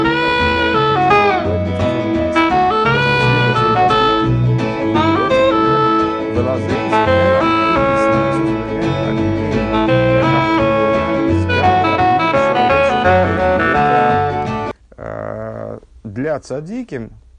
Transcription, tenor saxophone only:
0.04 0.76 B4 loud
0.74 0.97 A4 loud
0.96 1.09 F#4 medium
1.10 1.44 G#4 loud
2.35 2.49 E4 loud
2.51 2.72 F#4 medium
2.70 2.84 A4 loud
2.85 3.53 B4 loud
3.55 3.75 A4 medium
3.75 3.89 F#4 medium
3.90 4.24 A4 loud
4.95 5.17 E4 loud
5.16 5.29 G4 medium
5.30 5.52 C5 medium
5.51 6.19 A4 loud
6.92 7.06 A3 loud
7.06 7.42 C4 loud
7.41 7.77 E4 loud
7.76 8.44 C#4 loud
9.73 9.87 A3 medium
9.88 10.24 C4 medium
10.23 10.60 E4 loud
10.58 11.27 C#4 loud
11.49 11.62 B4 loud
11.63 11.83 F#4 loud
11.84 11.97 E4 medium
11.98 12.18 F#4 loud
12.19 12.33 E4 medium
12.33 12.54 C#4 loud
12.54 12.68 B3 medium
12.69 12.91 C#4 loud
12.90 13.03 B3 medium
13.04 13.26 F#3 loud
13.24 13.39 E3 medium
13.38 13.58 F#3 loud
13.59 13.73 E3 loud
13.74 14.43 D3 loud

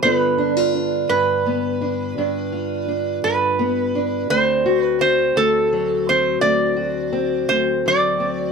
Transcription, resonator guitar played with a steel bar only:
0.03 0.14 C5 medium
0.14 1.08 B4 medium
1.09 3.18 B4 medium
3.24 4.30 B4 medium
4.30 4.81 C5 medium
4.81 5.00 B4 medium
5.01 5.37 C5 medium
5.37 6.10 A4 medium
6.09 6.41 C5 medium
6.41 7.52 D5 medium
7.49 7.86 C5 medium
7.88 8.51 D5 medium

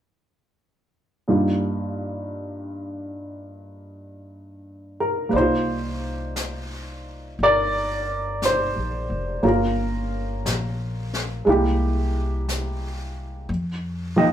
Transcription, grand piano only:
1.28 5.33 G2 soft
1.28 5.34 G3 soft
1.28 5.28 A#3 soft
1.28 5.34 D4 soft
1.28 5.34 D#4 soft
1.28 5.34 F4 soft
5.00 5.27 A#4 medium
5.29 9.41 A#3 soft
5.29 5.34 B4 soft
5.33 9.45 D#4 soft
5.33 7.37 C5 medium
5.33 7.42 D5 soft
5.40 9.42 F4 soft
7.43 9.41 A#4 medium
7.43 8.47 D5 medium
8.45 9.48 C5 medium
9.43 11.45 A#3 soft
9.43 11.47 C#4 soft
9.43 9.46 F4 soft
9.43 9.46 A#4 soft
9.47 11.45 F4 soft
9.47 13.13 A#4 medium
11.45 13.48 G#3 soft
11.45 13.49 A#3 soft
11.45 13.50 E4 soft
11.50 13.51 G4 medium
14.16 14.33 F3 medium
14.16 14.33 A#3 soft
14.16 14.33 D#4 soft
14.16 14.33 D#5 medium
14.16 14.33 G5 medium

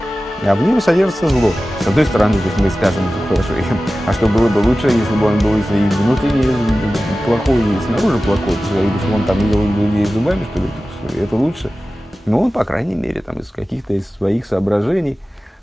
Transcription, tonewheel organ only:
0.03 0.77 A4 loud
0.78 1.31 A4 loud
1.31 1.57 E5 loud
1.57 1.82 C#5 medium
1.83 2.08 B4 loud
2.10 2.33 B4 loud
2.35 2.86 B4 loud
2.85 3.11 G#4 loud
3.12 3.34 G#4 loud
3.37 3.63 G#4 loud
3.63 3.88 B4 medium
3.90 4.14 C#5 loud
4.13 4.36 B4 loud
4.38 4.80 B4 loud
4.82 4.89 B4 medium
4.89 5.42 C#5 loud
5.42 5.59 B4 loud
5.60 5.66 B4 medium
5.70 5.94 A4 medium
5.94 6.20 F#4 loud
6.19 6.71 G#4 loud
6.71 6.96 B4 loud
6.97 7.49 C#5 medium
7.50 7.61 B4 medium
7.62 8.01 G#4 loud
8.00 8.47 F#4 loud
8.54 9.25 E4 medium

